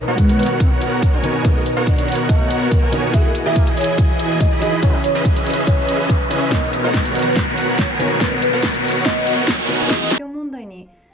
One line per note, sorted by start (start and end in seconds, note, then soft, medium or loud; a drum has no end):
0.00 1.20 B2 medium
0.00 3.10 D#3 medium
0.00 1.21 B3 medium
0.00 3.10 B3 medium
0.00 1.22 D#4 medium
0.00 1.22 A#4 medium
0.00 3.10 A#4 medium
0.00 riser medium
0.08 1.11 B3 medium
0.08 1.11 F#4 medium
0.08 1.11 A#4 medium
0.08 1.11 C#5 medium
0.08 0.28 D#5 loud
0.08 1.11 F#5 loud
0.18 kick medium
0.18 closed hi-hat medium
0.29 closed hi-hat medium
0.39 0.59 B4 medium
0.39 closed hi-hat soft
0.43 closed hi-hat medium
0.46 closed hi-hat medium
0.60 kick loud
0.60 closed hi-hat medium
0.81 closed hi-hat medium
1.02 1.16 C#5 medium
1.02 kick loud
1.02 closed hi-hat medium
1.13 1.42 B3 medium
1.13 1.42 F#4 medium
1.13 1.42 A#4 medium
1.13 1.42 C#5 medium
1.13 1.42 G#5 medium
1.23 1.41 B2 medium
1.23 1.42 B3 medium
1.23 1.43 D#4 medium
1.23 1.43 A#4 medium
1.23 1.37 C#5 medium
1.23 closed hi-hat medium
1.43 2.89 B2 medium
1.43 2.90 B3 medium
1.43 1.60 B3 medium
1.43 2.91 D#4 medium
1.43 1.60 F#4 medium
1.43 1.60 A#4 medium
1.43 1.58 B4 medium
1.43 1.60 C#5 medium
1.43 1.60 D#5 loud
1.43 kick loud
1.43 closed hi-hat medium
1.47 2.91 A#4 medium
1.66 1.86 B4 medium
1.66 closed hi-hat medium
1.77 2.80 B3 loud
1.77 2.80 F#4 medium
1.77 2.80 A#4 medium
1.77 2.80 C#5 medium
1.77 2.80 F#5 loud
1.87 kick medium
1.87 closed hi-hat medium
1.98 closed hi-hat medium
2.08 closed hi-hat soft
2.12 closed hi-hat medium
2.15 closed hi-hat medium
2.29 2.56 D#5 loud
2.29 kick loud
2.29 closed hi-hat medium
2.51 closed hi-hat medium
2.71 kick loud
2.71 closed hi-hat medium
2.82 3.11 B3 medium
2.82 3.11 F#4 medium
2.82 3.11 A#4 medium
2.82 3.11 C#5 medium
2.82 3.11 G#5 medium
2.92 3.11 B2 medium
2.92 3.11 B3 medium
2.92 3.12 D#4 medium
2.92 3.12 B4 medium
2.92 closed hi-hat medium
3.12 4.58 E3 medium
3.12 3.29 E3 medium
3.12 6.48 E3 medium
3.12 3.29 E4 medium
3.12 4.81 F#4 medium
3.12 4.60 F#4 medium
3.12 3.29 G#4 medium
3.12 4.81 G#4 medium
3.12 4.59 D#5 medium
3.12 3.29 D#5 medium
3.12 4.81 D#5 medium
3.12 3.33 E5 loud
3.12 3.29 F#5 loud
3.12 kick medium
3.12 closed hi-hat medium
3.16 4.60 G#4 medium
3.35 closed hi-hat medium
3.46 4.49 E3 medium
3.46 4.49 E4 medium
3.46 4.49 G#4 medium
3.46 4.49 D#5 medium
3.46 3.66 E5 medium
3.46 4.49 G#5 loud
3.56 kick loud
3.56 closed hi-hat medium
3.67 closed hi-hat medium
3.77 3.97 C#5 loud
3.77 closed hi-hat soft
3.81 closed hi-hat medium
3.84 closed hi-hat medium
3.98 kick loud
3.98 closed hi-hat medium
4.19 closed hi-hat medium
4.40 4.54 D#5 medium
4.40 kick medium
4.40 closed hi-hat medium
4.52 4.80 E3 medium
4.52 4.80 E4 medium
4.52 4.80 G#4 medium
4.52 4.80 D#5 medium
4.52 4.80 B5 loud
4.60 4.80 E3 medium
4.60 4.80 D#4 medium
4.60 4.80 F#4 medium
4.60 4.81 G#4 medium
4.60 4.75 D#5 medium
4.60 closed hi-hat medium
4.81 6.27 C#3 medium
4.81 6.28 C#4 medium
4.81 6.50 C#4 medium
4.81 4.98 C#4 medium
4.81 6.29 E4 medium
4.81 4.98 G#4 medium
4.81 6.50 B4 medium
4.81 4.98 B4 medium
4.81 4.96 C#5 medium
4.81 4.98 D#5 medium
4.81 4.98 E5 loud
4.81 kick loud
4.81 closed hi-hat medium
4.85 6.29 B4 medium
5.04 5.24 C#5 loud
5.04 closed hi-hat medium
5.15 6.18 C#4 loud
5.15 6.18 G#4 medium
5.15 6.18 B4 medium
5.15 6.18 D#5 medium
5.15 6.18 E5 loud
5.25 kick loud
5.25 closed hi-hat medium
5.36 closed hi-hat medium
5.46 closed hi-hat soft
5.50 closed hi-hat medium
5.53 closed hi-hat medium
5.67 5.94 C#5 medium
5.67 kick loud
5.67 closed hi-hat medium
5.89 closed hi-hat medium
6.09 kick loud
6.09 closed hi-hat medium
6.30 6.49 C#3 medium
6.30 6.49 C#4 medium
6.30 6.50 E4 medium
6.30 6.49 G#4 medium
6.30 6.49 B4 medium
6.30 6.50 C#5 medium
6.30 6.49 D#5 medium
6.30 6.49 E5 loud
6.30 closed hi-hat medium
6.50 7.96 B2 medium
6.50 9.86 D#3 medium
6.50 7.97 B3 medium
6.50 6.67 B3 medium
6.50 9.86 B3 medium
6.50 7.98 D#4 medium
6.50 6.67 F#4 medium
6.50 6.67 A#4 medium
6.50 9.86 A#4 medium
6.50 7.98 A#4 medium
6.50 6.67 C#5 medium
6.50 6.67 D#5 loud
6.50 6.72 D#5 loud
6.50 kick loud
6.50 snare soft
6.50 closed hi-hat medium
6.73 closed hi-hat medium
6.84 7.87 B3 loud
6.84 7.87 F#4 medium
6.84 7.87 A#4 medium
6.84 7.87 C#5 medium
6.84 7.04 D#5 loud
6.84 7.87 F#5 loud
6.94 kick loud
6.94 snare soft
6.94 closed hi-hat medium
7.05 closed hi-hat medium
7.15 7.35 B4 loud
7.15 closed hi-hat soft
7.19 closed hi-hat medium
7.22 closed hi-hat medium
7.36 kick loud
7.36 snare medium
7.36 closed hi-hat medium
7.58 closed hi-hat medium
7.78 7.92 C#5 medium
7.78 kick loud
7.78 snare medium
7.78 closed hi-hat medium
7.90 8.19 B3 medium
7.90 8.19 F#4 medium
7.90 8.19 A#4 medium
7.90 8.19 C#5 medium
7.90 8.19 G#5 medium
7.99 8.17 B2 medium
7.99 8.18 B3 medium
7.99 8.19 D#4 medium
7.99 8.19 A#4 medium
7.99 8.13 C#5 medium
7.99 closed hi-hat medium
8.19 9.65 B2 medium
8.19 9.66 B3 medium
8.19 8.36 B3 medium
8.19 9.67 D#4 medium
8.19 8.36 F#4 medium
8.19 8.36 A#4 medium
8.19 9.67 A#4 medium
8.19 8.34 B4 medium
8.19 8.36 C#5 medium
8.19 8.36 D#5 loud
8.19 kick loud
8.19 snare medium
8.19 closed hi-hat medium
8.42 8.62 B4 loud
8.42 closed hi-hat medium
8.53 9.56 B3 medium
8.53 9.56 F#4 medium
8.53 9.56 A#4 medium
8.53 9.56 C#5 medium
8.53 9.56 F#5 loud
8.63 kick loud
8.63 snare medium
8.63 closed hi-hat medium
8.75 closed hi-hat medium
8.85 closed hi-hat soft
8.88 closed hi-hat medium
8.92 closed hi-hat medium
9.05 9.32 D#5 loud
9.05 kick loud
9.05 snare medium
9.05 closed hi-hat medium
9.27 closed hi-hat medium
9.48 kick loud
9.48 snare medium
9.48 closed hi-hat medium
9.59 9.87 B3 medium
9.59 9.88 F#4 medium
9.59 9.87 A#4 medium
9.59 9.87 C#5 medium
9.59 9.87 G#5 medium
9.68 9.87 B2 medium
9.68 9.87 B3 medium
9.68 9.88 D#4 medium
9.68 9.88 B4 medium
9.68 closed hi-hat medium
9.88 10.18 E3 medium
9.88 10.05 E3 medium
9.88 10.18 E3 medium
9.88 10.05 E4 medium
9.88 10.18 F#4 medium
9.88 10.05 G#4 medium
9.88 10.18 G#4 medium
9.88 10.18 D#5 medium
9.88 10.10 D#5 loud
9.88 10.05 D#5 medium
9.88 10.18 D#5 medium
9.88 10.05 F#5 loud
9.88 kick loud
9.88 snare medium
9.88 closed hi-hat medium
10.11 snare medium
10.11 closed hi-hat medium